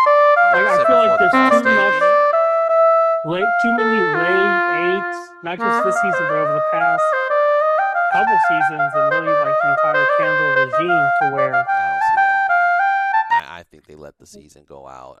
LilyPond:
\new Staff \with { instrumentName = "Oboe" } { \time 4/4 \key f \major \tempo 4 = 91 d''8 f''16 c''16 d''16 e''8 f''16 c'16 d''16 c''8 d''8 e''8 | e''8. r16 f''8 a'8 f'4. r8 | \key f \mixolydian bes16 ees''16 f''16 c''16 d''16 ees''8 f''16 ees''16 c''16 d''8 ees''16 g''16 f''16 g''16 | a''16 f''16 g''16 f''16 ees''16 c''16 d''16 ees''16 f''16 ees''16 c''16 d''16 c''8 c''16 ees''16 |
f''8 g''16 d''16 f''16 g''8 a''16 g''8 f''8 g''8 a''16 bes''16 | }